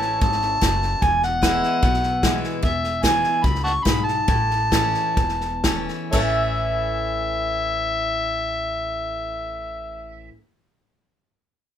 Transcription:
Already playing: A1 A2 E3 A3 C#4 E4 C#5 E5 A5
0.01 snare
0.21 G#1 G#2 A5, kick, snare
0.32 snare
0.41 snare
0.61 F#1 F#2, kick, snare, hi-hat pedal
0.82 snare
1.02 E1 E2 G#5, kick, snare
1.22 F#5, snare
1.42 E3 G#3 B3 E4 B4 E5, kick, snare, hi-hat pedal
1.63 snare
1.82 B1 B2, kick, snare
1.93 snare
2.03 snare
2.23 E3 G#3 B3 E4, kick, snare, hi-hat pedal
2.44 snare
2.63 E1 E2 E5, kick, snare
2.84 snare
3.03 E3 G#3 B3 E4 G#5, kick, snare, hi-hat pedal
3.24 snare
3.44 C#2 F#2 B5, kick, snare
3.55 snare
3.64 F#5 A5 C#6, snare
3.83 B1 G#2 B5, kick, snare, hi-hat pedal
4.05 A5, snare
4.28 A1 A2, kick, snare
4.50 snare
4.71 E3 A3 C#4 E4, kick, snare, hi-hat pedal
4.94 snare
5.16 E1 E2, kick, snare
5.29 snare
5.40 snare
5.64 E3 A3 C#4 E4, kick, snare, hi-hat pedal
5.88 snare
6.12 A1 A2 E3 A3 C#4 E4 A4 C#5 E5, kick, splash

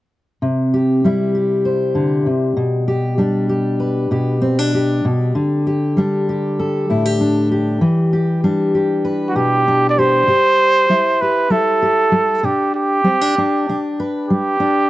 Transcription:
0.42 C3
0.74 G4
1.04 G3 E4
1.35 G4
1.65 C5
1.95 D3
2.26 C3
2.57 B2
2.88 G4
3.18 G3 D4
3.49 G4
3.80 B4
4.11 B2 G4
4.42 C4
4.59 D4
4.74 G4
5.05 B2
5.35 D3
5.67 G4
5.97 G3 D4
6.29 G4
6.59 A4
6.90 A2 E4
7.05 G4
7.21 D4
7.52 G4
7.81 E3
8.13 G4
8.44 G3 D4
8.75 G4
9.05 B4
9.29 F#4
9.35 B2 G4
9.68 D4
9.89 D5
9.99 G4 C5
10.27 C3 G4
10.90 G3 E4
11.21 G4 B4
11.50 G3 E4 A4
11.82 G4
12.12 G3
12.43 B2 D4 G4
12.75 G4
13.04 G3 C4
13.21 D4
13.38 D4
13.69 B2 D4
14.00 B4
14.28 G3 G4
14.60 D4

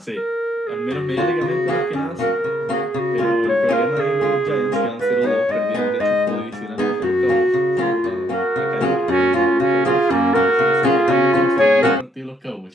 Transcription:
0.16 A#4
0.67 G#4
0.91 F#2 F#4
1.17 A#3 C#4 F4 F#4
1.41 C#3
1.47 F#4
1.68 A#3 C#4 F#4 G#4
1.93 F#2 C#4
2.19 A#3 C#4 F#4 A#4
2.44 C#3
2.69 A#3 C#4 F#4 G#4
2.94 C#3
2.99 F#4
3.18 G#3 C#4 F4
3.24 F4
3.44 G#2
3.48 C#5
3.69 G#3 C#4 F4
3.73 A#4
3.97 C#3 G#4
4.21 G#3 C#4 F4
4.47 G#2 G#4
4.72 G#3 C#4 F4 A#4
4.99 G#2 B4
5.21 G#3 B3 D#4
5.26 C#5
5.49 G#2 D#5
5.74 G#3 B3 D#4 B4
6.00 G#2 D#5
6.27 G#3 B3 D#4
6.52 G#2
6.77 G#3 B3 D#4 G#4
7.02 F#2 F#4
7.29 F#3 A#3 C#4
7.54 C#3
7.77 F#3 A#3 C#4
7.82 F4
8.04 F#2
8.08 F#4
8.29 F#3 A#3 C#4 A#4
8.35 F#4
8.56 C#3
8.81 F#3 A#3 C#4 G#4
8.86 F4
9.08 F#2 C#4 F#4
9.33 F#3 A#3 C#4 F4
9.59 C#3 C#4 F#4
9.85 F#3 A#3 C#4 F4 G#4
10.10 F#2 A#3 C#4
10.34 F#3 A#3 C#4 F#4 A#4
10.59 C#3
10.83 F#3 A#3 C#4 F4 G#4
11.08 C#3 C#4 F#4
11.33 F3 G#3 C#4 F4
11.58 G#2 G#4 C#5
11.82 F3 G#3 C#4 F#4 A#4

